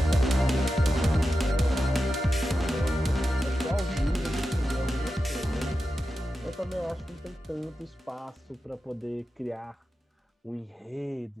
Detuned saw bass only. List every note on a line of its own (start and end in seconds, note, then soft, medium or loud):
0.00 0.11 D#2 loud
0.13 0.66 C2 loud
0.86 1.39 D#2 medium
1.41 1.57 G1 loud
1.59 2.13 C2 loud
2.51 2.67 F2 loud
2.69 3.04 D#2 medium
3.05 3.59 C2 loud
3.97 4.42 G1 medium
4.52 5.05 A#1 loud
5.43 5.60 D2 loud
5.61 5.97 D2 loud
5.98 6.52 A#1 loud
6.71 7.25 D2 medium
7.26 7.43 F1 loud
7.45 7.98 A#1 loud
8.36 8.53 D2 loud
8.54 8.89 D2 loud
8.91 9.44 A#1 loud
9.64 10.00 D2 medium
10.00 10.17 D2 medium
10.19 10.35 F1 medium